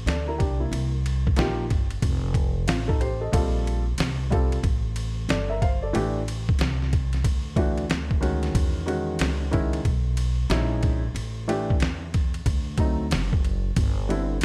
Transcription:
0.06 0.38 D2 medium
0.06 0.27 A4 medium
0.06 0.27 D5 medium
0.06 snare loud
0.06 hi-hat pedal medium
0.06 ride medium
0.28 0.39 E4 medium
0.28 0.39 A#4 medium
0.38 0.71 C2 medium
0.38 0.59 D4 medium
0.38 0.59 G4 medium
0.38 kick medium
0.38 ride medium
0.60 0.91 A#3 soft
0.60 0.91 E4 medium
0.72 1.34 C2 loud
0.72 ride medium
1.06 ride medium
1.27 kick medium
1.36 1.68 A#1 medium
1.36 1.62 F3 medium
1.36 1.63 A#3 medium
1.36 1.63 D#4 medium
1.36 1.64 G4 medium
1.36 snare loud
1.36 hi-hat pedal soft
1.36 ride medium
1.70 2.01 G1 medium
1.70 kick medium
1.70 ride medium
1.91 ride soft
2.02 2.65 F1 loud
2.02 kick medium
2.02 ride medium
2.34 kick medium
2.34 ride medium
2.68 3.30 A1 medium
2.68 2.88 C4 medium
2.68 2.87 F4 medium
2.68 snare loud
2.68 hi-hat pedal soft
2.68 ride medium
2.88 3.00 D#4 medium
2.88 3.00 A4 medium
2.88 kick loud
3.01 3.20 G4 medium
3.01 3.20 C5 medium
3.01 ride medium
3.20 3.32 A4 medium
3.20 3.52 D#5 medium
3.32 3.95 A#1 loud
3.32 3.82 G3 medium
3.32 3.82 C4 medium
3.32 3.82 F4 medium
3.32 3.83 A4 medium
3.32 kick loud
3.32 ride medium
3.67 ride medium
3.98 4.60 C2 medium
3.98 snare loud
3.98 hi-hat pedal medium
3.98 ride medium
4.30 4.56 G3 medium
4.30 4.57 C4 medium
4.30 4.57 F4 medium
4.30 4.57 A4 medium
4.30 kick medium
4.30 ride medium
4.52 ride soft
4.63 5.25 A1 medium
4.63 kick medium
4.63 ride medium
4.96 ride medium
5.29 5.91 G1 medium
5.29 5.49 A4 medium
5.29 5.49 D5 medium
5.29 snare loud
5.29 hi-hat pedal soft
5.29 ride medium
5.50 5.61 A#4 medium
5.50 5.61 E5 medium
5.62 5.82 C5 medium
5.62 5.81 F5 medium
5.62 kick medium
5.62 ride medium
5.82 6.14 A4 soft
5.82 6.13 D5 medium
5.93 6.56 A1 medium
5.93 6.19 E3 medium
5.93 6.20 A3 medium
5.93 6.20 D4 medium
5.93 6.20 G4 medium
5.93 ride medium
6.28 ride medium
6.49 kick medium
6.59 7.21 C2 medium
6.59 snare loud
6.59 hi-hat pedal medium
6.59 ride medium
6.82 snare soft
6.93 kick medium
6.93 ride medium
7.13 snare soft
7.13 ride soft
7.24 7.87 D2 medium
7.24 kick medium
7.24 ride medium
7.56 7.82 E3 medium
7.56 7.82 A3 medium
7.56 7.83 D4 medium
7.56 7.83 F#4 medium
7.56 kick medium
7.56 ride medium
7.78 ride soft
7.90 8.52 D2 medium
7.90 snare loud
7.90 hi-hat pedal medium
7.90 ride medium
8.11 kick medium
8.21 8.84 D#3 medium
8.21 8.85 G#3 medium
8.21 8.86 C#4 medium
8.21 8.86 F#4 medium
8.21 ride medium
8.43 snare soft
8.43 ride soft
8.55 9.17 E2 medium
8.55 kick loud
8.55 ride medium
8.86 9.50 D#3 medium
8.86 9.51 G#3 medium
8.86 9.51 C#4 medium
8.86 9.81 F#4 medium
8.86 ride medium
9.19 9.82 C#2 medium
9.19 snare loud
9.19 hi-hat pedal medium
9.19 ride medium
9.51 9.78 D#3 medium
9.51 9.78 G#3 medium
9.51 9.78 C#4 medium
9.51 9.78 E4 medium
9.51 kick medium
9.51 ride medium
9.73 ride soft
9.85 10.47 B1 medium
9.85 kick medium
9.85 ride medium
10.17 ride medium
10.50 11.12 A#1 loud
10.50 10.59 F#3 medium
10.50 11.00 C#4 medium
10.50 10.99 D#4 medium
10.50 11.00 E4 medium
10.50 snare loud
10.50 hi-hat pedal medium
10.50 ride medium
10.57 11.03 G#3 medium
10.83 kick medium
10.83 ride medium
11.14 11.77 A1 loud
11.14 ride medium
11.48 11.74 E3 medium
11.48 11.74 A3 medium
11.48 11.74 D4 medium
11.48 11.74 G4 medium
11.48 ride medium
11.70 kick loud
11.80 12.43 E2 medium
11.80 snare loud
11.80 hi-hat pedal medium
11.80 ride medium
12.14 kick medium
12.14 ride medium
12.34 ride soft
12.46 13.12 D2 loud
12.46 kick medium
12.46 ride medium
12.78 13.04 F#3 medium
12.78 13.04 A3 medium
12.78 13.04 C4 medium
12.78 13.05 D#4 medium
12.78 kick medium
12.78 ride medium
13.11 13.73 F#1 medium
13.11 snare loud
13.11 hi-hat pedal soft
13.11 ride medium
13.33 kick loud
13.45 ride soft
13.76 14.39 G1 loud
13.76 kick loud
13.76 ride medium
14.09 14.35 D3 medium
14.09 14.35 G3 medium
14.09 14.35 C4 medium
14.09 14.35 E4 medium
14.09 ride medium
14.41 hi-hat pedal medium
14.41 ride medium

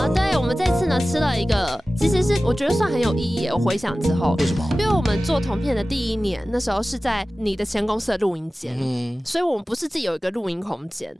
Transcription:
0.00 0.24 A#1 medium
0.00 0.16 D#3 medium
0.00 0.16 A#3 medium
0.00 0.61 D#4 medium
0.00 0.16 G#4 medium
0.00 0.31 A#4 medium
0.00 0.62 C5 medium
0.00 0.62 D#5 medium
0.17 kick medium
0.31 0.46 A#1 medium
0.31 1.34 D#3 medium
0.31 1.34 A#3 medium
0.31 1.34 C4 medium
0.31 0.65 A#4 medium
0.31 closed hi-hat medium
0.66 0.80 A#1 medium
0.66 1.63 F4 medium
0.66 1.64 A#4 medium
0.66 1.63 C5 medium
0.66 1.63 F5 medium
0.66 kick medium
0.66 closed hi-hat medium
0.86 1.11 F2 medium
1.00 closed hi-hat medium
1.19 1.56 A#1 medium
1.34 closed hi-hat soft
1.52 kick medium
1.68 muted fretless electric bass stroke soft
1.68 closed hi-hat medium
1.86 1.98 A#1 medium
2.00 2.52 A#1 medium
2.00 2.53 D#3 medium
2.00 2.53 A#3 medium
2.00 2.53 C4 medium
2.00 2.54 G#4 medium
2.00 closed hi-hat soft
2.35 2.68 C5 medium
2.35 closed hi-hat medium
2.69 2.83 F2 medium
2.69 3.21 D#3 medium
2.69 3.21 A#3 soft
2.69 3.21 C4 medium
2.69 3.21 G#4 medium
2.69 3.67 A#4 medium
2.69 closed hi-hat medium
3.03 3.17 D#2 medium
3.03 closed hi-hat medium
3.22 3.33 F2 medium
3.37 3.75 D#3 medium
3.37 3.75 A#3 medium
3.37 3.75 C4 soft
3.37 3.75 F4 medium
3.37 muted fretless electric bass stroke soft
3.37 closed hi-hat soft
3.56 3.67 A#2 medium
3.70 closed hi-hat medium
3.88 4.00 D#3 medium
3.88 4.00 A#3 medium
3.88 4.00 C4 medium
3.88 4.00 G#4 medium
3.88 muted fretless electric bass stroke soft
4.03 4.18 F2 medium
4.03 4.56 D#3 medium
4.03 4.56 A#3 medium
4.03 4.57 C4 medium
4.03 4.57 A#4 medium
4.03 closed hi-hat soft
4.24 4.35 F2 medium
4.38 4.55 F2 medium
4.38 snare soft
4.57 4.71 D#2 medium
4.57 high tom soft
4.71 4.88 C2 medium
4.71 4.98 D#3 medium
4.71 4.98 A#3 medium
4.71 4.98 C4 medium
4.71 4.98 F4 medium
4.71 mid tom medium
4.90 5.04 A#1 medium
4.90 floor tom medium
5.03 8.16 A#1 medium
5.03 8.13 F3 medium
5.03 8.15 A#3 medium
5.03 8.16 C#4 medium
5.03 kick medium
5.03 floor tom medium
5.03 crash medium
5.08 8.18 A#4 medium

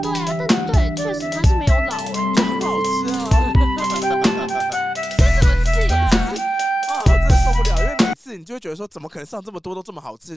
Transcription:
0.00 1.40 E3 medium
0.00 1.40 D4 medium
0.00 1.40 G4 medium
0.00 0.24 B5 medium
0.00 closed hi-hat soft
0.15 closed hi-hat medium
0.27 0.47 E5 medium
0.27 closed hi-hat medium
0.50 0.71 F#5 medium
0.50 snare loud
0.50 clap loud
0.50 closed hi-hat medium
0.74 0.94 E5 medium
0.74 kick loud
0.74 closed hi-hat medium
0.97 1.18 D5 medium
0.97 closed hi-hat medium
1.20 1.41 E5 medium
1.20 closed hi-hat soft
1.32 closed hi-hat medium
1.44 5.15 G3 medium
1.44 5.15 C4 medium
1.44 3.30 A4 medium
1.44 1.65 A5 medium
1.44 kick loud
1.44 closed hi-hat medium
1.67 1.88 E5 loud
1.67 kick loud
1.67 closed hi-hat medium
1.91 2.12 A5 medium
1.91 closed hi-hat medium
1.99 closed hi-hat medium
2.06 closed hi-hat medium
2.14 2.35 C6 medium
2.14 closed hi-hat medium
2.37 2.58 B5 medium
2.37 snare loud
2.37 clap loud
2.37 closed hi-hat medium
2.61 3.00 C6 medium
2.61 closed hi-hat medium
2.85 closed hi-hat medium
3.08 closed hi-hat medium
3.14 closed hi-hat medium
3.20 closed hi-hat medium
3.26 closed hi-hat medium
3.31 5.17 G4 medium
3.31 3.52 A5 medium
3.31 kick loud
3.31 closed hi-hat medium
3.55 3.76 B5 medium
3.55 kick loud
3.78 3.99 C6 medium
3.78 closed hi-hat soft
3.84 closed hi-hat medium
3.90 closed hi-hat medium
3.96 closed hi-hat medium
4.02 4.23 G5 medium
4.02 closed hi-hat medium
4.25 4.46 A5 medium
4.25 snare loud
4.25 clap medium
4.25 closed hi-hat medium
4.49 4.69 G5 medium
4.49 closed hi-hat medium
4.60 closed hi-hat medium
4.72 4.93 F#5 loud
4.72 closed hi-hat medium
4.95 5.16 E5 medium
4.95 closed hi-hat medium
5.03 closed hi-hat medium
5.11 closed hi-hat medium
5.19 5.41 E1 loud
5.19 5.40 E5 medium
5.19 kick loud
5.19 closed hi-hat medium
5.19 crash medium
5.42 5.91 E1 loud
5.42 5.63 B4 medium
5.42 kick loud
5.42 closed hi-hat medium
5.65 5.86 E5 medium
5.65 closed hi-hat medium
5.73 closed hi-hat medium
5.81 closed hi-hat medium
5.89 6.08 E2 loud
5.89 6.10 G5 medium
5.89 closed hi-hat medium
6.07 6.23 E1 loud
6.12 6.33 F#5 medium
6.12 snare loud
6.12 clap loud
6.12 closed hi-hat medium
6.36 7.03 G5 medium
6.36 closed hi-hat medium
6.59 closed hi-hat medium
6.83 closed hi-hat medium
6.89 closed hi-hat medium
6.95 closed hi-hat medium
7.00 closed hi-hat medium
7.06 7.29 E1 loud
7.06 7.27 E5 medium
7.06 kick loud
7.06 closed hi-hat medium
7.30 7.86 E1 loud
7.30 7.51 G5 medium
7.30 kick loud
7.30 open hi-hat medium
7.53 7.74 B5 medium
7.53 closed hi-hat soft
7.65 closed hi-hat medium
7.77 7.97 E5 medium
7.77 closed hi-hat medium
8.00 8.13 F#5 medium
8.00 snare loud
8.00 clap loud
8.00 closed hi-hat medium

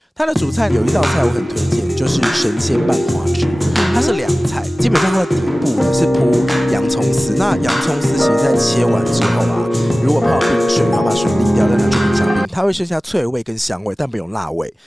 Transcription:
0.36 0.77 F1 medium
0.36 0.52 D#4 medium
0.36 kick loud
0.36 shaker medium
0.54 shaker soft
0.70 0.86 F4 medium
0.70 high conga medium
0.87 1.29 F1 medium
0.87 1.02 G4 medium
0.87 low conga medium
0.87 shaker medium
1.04 clap medium
1.04 shaker medium
1.21 1.36 F4 medium
1.21 shaker soft
1.38 1.54 D#4 medium
1.56 1.97 F1 medium
1.56 high conga medium
1.56 shaker medium
1.72 1.88 F4 medium
1.72 kick loud
1.72 shaker medium
1.89 2.05 G4 medium
1.89 shaker soft
2.06 2.18 C2 medium
2.06 kick medium
2.06 low conga medium
2.23 2.39 F4 medium
2.23 clap medium
2.23 shaker medium
2.40 2.56 D#4 medium
2.40 shaker medium
2.57 2.69 F1 medium
2.57 high conga medium
2.57 shaker soft
2.74 2.90 F4 medium
2.74 low conga medium
2.92 3.07 G4 medium
2.92 shaker medium
3.08 3.50 F1 medium
3.08 kick loud
3.08 shaker medium
3.26 3.41 F4 medium
3.26 shaker soft
3.42 3.58 D#4 medium
3.42 high conga medium
3.61 4.02 F1 medium
3.61 low conga medium
3.61 shaker medium
3.77 3.93 F4 medium
3.77 clap medium
3.77 shaker medium
3.94 4.09 G4 medium
3.94 shaker soft
4.28 4.70 F1 medium
4.28 4.43 F4 medium
4.28 high conga soft
4.28 shaker medium
4.44 4.60 D#4 medium
4.44 kick loud
4.44 shaker medium
4.64 shaker medium
4.79 4.91 C2 medium
4.79 4.95 F4 medium
4.79 low conga medium
4.96 5.11 G4 medium
4.96 clap medium
4.96 shaker medium
5.13 shaker medium
5.30 5.42 F1 medium
5.30 5.46 F4 medium
5.30 high conga medium
5.30 shaker soft
5.47 5.63 D4 medium
5.47 low conga medium
5.66 shaker medium
5.78 6.23 C2 medium
5.78 8.14 C4 medium
5.78 5.97 D#4 medium
5.78 8.15 A#4 medium
5.78 8.16 D5 medium
5.78 kick loud
5.82 shaker medium
5.98 6.14 G4 medium
5.98 shaker soft
6.16 high conga medium
6.33 6.74 C2 medium
6.33 6.48 D#4 medium
6.33 low conga medium
6.33 shaker medium
6.49 6.65 D4 medium
6.49 clap medium
6.49 shaker medium
6.68 shaker soft
6.83 6.99 D#4 medium
7.01 7.42 C2 medium
7.01 7.16 G4 medium
7.01 high conga medium
7.01 shaker medium
7.18 kick loud
7.18 shaker medium
7.35 7.50 D#4 medium
7.35 shaker soft
7.51 7.63 G1 medium
7.51 7.67 D4 medium
7.51 kick loud
7.51 low conga medium
7.70 clap medium
7.70 shaker medium
7.85 8.01 D#4 medium
7.85 shaker medium
8.03 8.14 C2 medium
8.03 8.18 G4 medium
8.03 high conga medium
8.03 shaker soft
8.19 8.49 C4 medium
8.19 8.50 A#4 medium
8.19 8.51 D5 medium
8.19 8.51 D#5 medium
8.19 low conga medium
8.37 8.52 D#4 medium
8.37 shaker medium
8.51 8.96 A#1 medium
8.51 10.20 A#3 medium
8.51 8.70 F4 medium
8.51 10.21 G#4 medium
8.51 kick loud
8.55 10.22 C5 medium
8.55 10.23 C#5 medium
8.55 shaker medium
8.73 shaker soft
8.88 9.04 G#4 medium
8.88 high conga medium
9.05 9.47 A#1 medium
9.05 9.20 A#4 medium
9.05 low conga medium
9.05 shaker medium
9.23 clap medium
9.23 shaker medium
9.39 9.55 G#4 medium
9.39 shaker soft
9.56 9.72 F4 medium
9.73 10.15 A#1 medium
9.73 high conga medium
9.73 shaker medium
9.90 10.06 G#4 medium
9.90 kick loud
9.90 shaker medium
10.07 10.23 A#4 medium
10.07 shaker soft
10.21 10.36 F2 medium
10.21 11.21 A#3 medium
10.21 11.22 G#4 medium
10.21 kick medium
10.21 low conga medium
10.26 11.23 C5 medium
10.26 11.24 C#5 medium
10.41 10.58 F4 medium
10.41 clap medium
10.41 shaker medium
10.59 10.74 F4 medium
10.59 shaker medium
10.76 10.87 A#1 medium
10.76 high conga medium
10.76 shaker soft
10.92 11.02 G#5 medium
10.92 low conga medium
11.10 11.19 F4 medium
11.10 shaker medium
11.24 11.68 F1 medium
11.24 12.45 D#3 medium
11.24 12.45 F3 medium
11.24 12.45 G#3 medium
11.24 12.45 C4 medium
11.24 12.45 D#4 medium
11.24 11.42 D#4 medium
11.24 12.45 G5 medium
11.24 kick loud
11.24 shaker medium
11.28 12.45 G#3 medium
11.28 12.45 G4 medium
11.45 shaker soft
11.61 11.77 F4 medium
11.61 high conga medium
11.78 12.20 F1 medium
11.78 11.93 G4 medium
11.78 low conga medium
11.78 shaker medium
11.94 clap medium
11.94 shaker medium
12.12 12.28 F4 medium
12.12 shaker soft
12.29 12.45 D#4 medium
12.29 low woodblock soft

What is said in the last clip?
它的主菜有一道菜我很推荐，就是神仙拌花枝。它是凉菜，基本上它的底部呢是铺洋葱丝。那洋葱丝其实在切完之后啊，如果泡冰水，然后把水沥掉，再拿去冰箱冰，它会剩下脆味跟香味，但没有辣味，